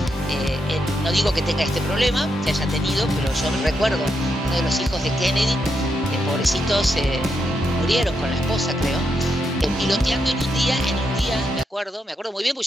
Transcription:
Already playing: ambient pad C5 D5
0.06 picked electric bass G1, distorted electric guitar G2 D3 G3, overdriven electric guitar C4 D4 G4, ambient pad G4 C6, kick, open hi-hat
0.45 picked electric bass G1, overdriven electric guitar G2, distorted electric guitar D3 G3, kick, open hi-hat
0.87 picked electric bass G1, distorted electric guitar G2 D3 G3, snare, open hi-hat, tambourine
1.25 overdriven electric guitar G2, distorted electric guitar G3, kick, open hi-hat
1.29 distorted electric guitar D3
1.64 picked electric bass G1, distorted electric guitar G2, overdriven electric guitar D3 G3
1.68 distorted electric guitar D3 G3, open hi-hat
2.04 overdriven electric guitar G2 D3, picked electric bass G2, distorted electric guitar G3, kick, open hi-hat
2.09 distorted electric guitar D3
2.46 picked electric bass G1, distorted electric guitar G2 D3 G3, snare, tambourine
2.68 snare
2.84 picked electric bass B1, overdriven electric guitar G2, distorted electric guitar G3
2.88 distorted electric guitar D3, snare
3.09 snare
3.26 picked electric bass C2, distorted electric guitar C3 G3 C4, overdriven electric guitar E3 E4, ambient pad G4 C5 E5 B5, kick, crash
3.67 picked electric bass C2, kick, crash
4.05 picked electric bass C2, snare, crash
4.45 picked electric bass C2, distorted electric guitar G3 C4, crash
4.85 picked electric bass C2, distorted electric guitar C3 G3 C4, kick, crash
5.24 picked electric bass C2, distorted electric guitar G3 C4, crash
5.63 picked electric bass C2, distorted electric guitar C3 G3 C4, snare, crash
6.03 picked electric bass G2, distorted electric guitar G3 C4, crash
6.27 snare
6.43 picked electric bass F1, distorted electric guitar F2 C3 F3, overdriven electric guitar A3 C4 F4, ambient pad F4 A5, kick, crash
6.84 kick, crash
7.04 kick
7.22 picked electric bass F1, snare, crash
7.61 picked electric bass F1, distorted electric guitar C3 F3, crash
8.01 picked electric bass F1, distorted electric guitar F2 C3 F3, kick, crash
8.42 distorted electric guitar C3 F3, crash
8.80 picked electric bass F1, distorted electric guitar F2 C3 F3, snare, crash
9.19 distorted electric guitar C3 F3, crash
9.43 snare
9.59 picked electric bass C2, distorted electric guitar C3 G3 C4, overdriven electric guitar E3, ambient pad G4 B5, kick, crash
9.64 overdriven electric guitar E4
10.01 picked electric bass C2, kick, crash
10.40 picked electric bass C2, snare, crash
10.78 picked electric bass C2, distorted electric guitar G3 C4, crash
11.17 picked electric bass C2, distorted electric guitar C3 G3 C4, kick, crash
11.57 picked electric bass C2, distorted electric guitar G3 C4, crash

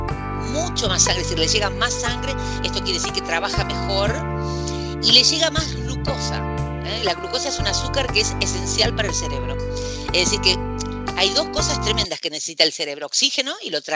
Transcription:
Already playing: grand piano D4 E4 F4 A4, ambient pad A4
0.09 fingered electric bass G1, grand piano G2 B3 G4 A4, ambient pad G3 D4 B4, clean electric guitar G4, cajon bass
0.60 cajon slap
0.85 fingered electric bass A1
1.07 fingered electric bass G1, clean electric guitar B4
1.11 cajon slap
1.59 cajon slap
2.06 fingered electric bass G1, grand piano B3 G4 B4, clean electric guitar A4, cajon bass
2.58 cajon slap
2.83 cajon slap
3.04 clean electric guitar G4
3.09 cajon slap
3.33 cajon slap
3.54 fingered electric bass C2, grand piano B3, clean electric guitar F4, cajon bass
3.58 grand piano G4 A4
4.06 fingered electric bass D2, ambient pad D3 F4 A4, grand piano D3 D4 F4 A4, cajon bass
4.58 cajon slap
5.09 cajon slap
5.57 fingered electric bass C2, cajon bass
6.07 fingered electric bass D2, grand piano D4 F4 A4, ambient pad B4, cajon slap
6.58 cajon bass
6.83 cajon slap
7.07 clean electric guitar F4, cajon slap
7.58 fingered electric bass F1, grand piano D4 F4 A4, cajon slap
8.08 fingered electric bass G1, grand piano G2 B3 G4 A4, ambient pad G3 A4 B4, clean electric guitar G4, cajon bass, tambourine
8.59 cajon slap, tambourine
8.84 fingered electric bass A1
9.09 fingered electric bass G1, clean electric guitar B4, cajon slap, tambourine
9.59 cajon slap, tambourine
10.08 fingered electric bass G1, grand piano B3 G4 B4, ambient pad G4, clean electric guitar A4, cajon bass, tambourine
10.58 cajon slap
10.83 cajon slap
11.08 clean electric guitar G4, cajon slap, tambourine
11.33 cajon slap
11.58 fingered electric bass C2, grand piano B3 G4 A4, clean electric guitar F4, cajon bass, tambourine

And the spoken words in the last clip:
mucho más sangre, es decir, le llega más sangre, esto quiere decir que trabaja mejor y le llega más glucosa. ¿eh? La glucosa es un azúcar que es esencial para el cerebro. Es decir, que hay dos cosas tremendas que necesita el cerebro, oxígeno, y lo,